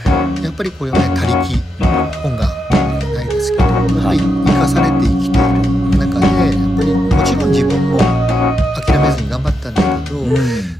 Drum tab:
RD |xxxxxxxxxxxx|xxxxxxxxxxxx|xxxxxxxxxxxx|
SD |---o-----o--|--oo-----o--|--oo-----o--|
BD |o----oo-o---|o----oo-o---|o----oo-o---|